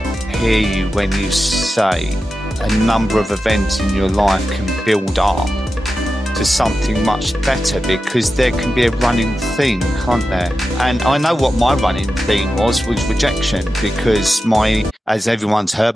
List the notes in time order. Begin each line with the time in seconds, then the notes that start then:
0.04 C2 G3 C4 D4 E4 C5
0.14 G4, kick, closed hi-hat, open hi-hat
0.21 closed hi-hat
0.34 G1 G3 B3 D4 E4 B4, kick, closed hi-hat, crash
0.53 closed hi-hat
0.64 G1 G3 B3 D4 E4 D5, kick
0.73 closed hi-hat
0.93 G1 G3 B3 D4 E4 B4, kick, closed hi-hat
0.98 closed hi-hat
1.03 cross-stick
1.13 clap, closed hi-hat, crash
1.23 G1 G3 B3 D4 E4 B4
1.32 cross-stick, closed hi-hat
1.52 G1 G3 B3 D4 E4 B4 E5, closed hi-hat
1.62 cross-stick
1.72 closed hi-hat, open hi-hat
1.79 closed hi-hat
1.92 G1 G3 B3 D4 E4 B4, kick, closed hi-hat, crash
2.11 closed hi-hat
2.21 G1 G3 B3 D4 E4 D5, kick
2.31 B4, closed hi-hat
2.51 G1 G3 B3 D4 E4 B4, kick, closed hi-hat
2.56 closed hi-hat
2.61 cross-stick
2.70 clap, closed hi-hat, crash
2.81 G1 G3 B3 D4 E4 B4
2.90 closed hi-hat
3.10 G1 G3 B3 D4 E4 C5 E5, closed hi-hat
3.30 C5, kick, closed hi-hat, open hi-hat
3.36 closed hi-hat
3.49 C2 G3 C4 D4 D#4 C5, kick, closed hi-hat, crash
3.69 closed hi-hat
3.79 C2 G3 C4 D4 D#4 D5 D#5, kick
3.89 closed hi-hat
4.09 C2 G3 C4 D4 D#4 C5, kick, closed hi-hat
4.14 closed hi-hat
4.19 cross-stick
4.29 clap, closed hi-hat, crash
4.39 C2 G3 C4 D4 D#4 C5
4.48 cross-stick, closed hi-hat
4.68 C2 G3 C4 D4 D#4 C5 D#5, closed hi-hat
4.78 cross-stick
4.88 closed hi-hat, open hi-hat
4.95 closed hi-hat
5.07 C2 G3 C4 D4 D#4 C5, kick, closed hi-hat, crash
5.28 closed hi-hat
5.37 C2 G3 C4 D4 D#4 D5, kick
5.47 D5, closed hi-hat
5.67 C2 G3 C4 D4 D#4 C5, kick, closed hi-hat
5.72 closed hi-hat
5.77 cross-stick
5.87 clap, closed hi-hat, crash
5.96 C2 G3 C4 D4 D#4 C5 D5
6.06 C2 G3 C4 D4 D#4 D#5, closed hi-hat
6.26 C5, closed hi-hat
6.36 C2 G3 C4 D4 D#4 D5, cross-stick
6.46 A4, kick, closed hi-hat, open hi-hat
6.52 closed hi-hat
6.64 G1 G3 B3 D4 E4 A4 B4, kick, closed hi-hat, crash
6.85 closed hi-hat
6.93 G1 G3 B3 D4 E4 A4 D5, kick
6.97 B4
7.05 closed hi-hat
7.25 G1 G3 B3 D4 E4 B4, kick, closed hi-hat
7.30 closed hi-hat
7.35 cross-stick
7.44 clap, closed hi-hat, crash
7.55 G1 G3 B3 D4 E4 B4
7.64 cross-stick, closed hi-hat
7.84 G1 G3 B3 D4 E4 B4 E5, closed hi-hat
7.94 cross-stick
8.03 closed hi-hat, open hi-hat
8.10 closed hi-hat
8.22 G1 G3 B3 D4 E4 A4 B4, kick, closed hi-hat, crash
8.43 closed hi-hat
8.51 G1 G3 B3 D4 E4 A4 B4 D5, kick
8.63 B4, closed hi-hat
8.82 G1 G3 B3 D4 E4 B4, kick, closed hi-hat
8.88 closed hi-hat
8.93 cross-stick
9.02 clap, closed hi-hat, crash
9.12 G1 G3 B3 D4 E4 B4
9.22 closed hi-hat
9.42 G1 G3 B3 D4 E4 C5 E5, closed hi-hat
9.62 C5, kick, closed hi-hat, open hi-hat
9.68 closed hi-hat
9.80 C2 C3 G3 C4 D4 E4 B4 C5, kick, closed hi-hat, crash
10.01 closed hi-hat
10.09 C2 C3 G3 C4 D4 E4 C5 E5, kick
10.13 C5
10.21 closed hi-hat
10.41 C2 G3 C4 D4 E4 B4, kick, closed hi-hat
10.46 closed hi-hat
10.51 cross-stick
10.60 clap, closed hi-hat, crash
10.70 C2 G3 C4 D4 E4 B4
10.80 cross-stick, closed hi-hat
11.00 C2 G3 C4 D4 E4 C5 D5, closed hi-hat
11.10 cross-stick
11.19 closed hi-hat, open hi-hat
11.26 closed hi-hat
11.38 C2 C3 G3 C4 D4 E4 B4, kick, closed hi-hat, crash
11.59 closed hi-hat
11.67 C2 C3 G3 C4 D4 E4 C5, kick
11.71 B4
11.79 D5, closed hi-hat
11.98 C2 G3 C4 D4 E4 B4, kick, closed hi-hat
12.04 closed hi-hat
12.09 cross-stick
12.18 clap, closed hi-hat, crash
12.28 C2 G3 C4 D4 E4 B4 C5
12.38 C2 G3 C4 D4 E4 D5, closed hi-hat
12.46 C3 C4 D4 E4 B4
12.58 A4, closed hi-hat
12.68 C2 G3 C4 D4 E4 C5
12.77 G4, kick, closed hi-hat, open hi-hat
12.84 closed hi-hat
12.96 G1 G3 B3 D4 E4 A4 B4, kick, closed hi-hat, crash
13.17 closed hi-hat
13.25 G1 G3 B3 D4 E4 A4 B4 D5, kick
13.37 closed hi-hat
13.56 G1 G3 B3 D4 E4 B4, kick, closed hi-hat
13.61 closed hi-hat
13.67 cross-stick
13.76 clap, closed hi-hat, crash
13.86 G1 G3 B3 D4 E4 B4
13.96 cross-stick, closed hi-hat
14.15 G1 G3 B3 D4 E4 B4 E5, closed hi-hat
14.26 cross-stick
14.35 closed hi-hat, open hi-hat
14.42 closed hi-hat
14.54 G1 G3 B3 D4 E4 A4 B4, kick, closed hi-hat, crash
14.75 closed hi-hat
14.83 G1 G3 B3 D4 E4 A4 D5, kick
14.87 B4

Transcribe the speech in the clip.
hear you when you say a number of events in your life can build up to something much better because there can be a running theme, can't there? And I know what my running theme was, was rejection because my, as everyone's heard,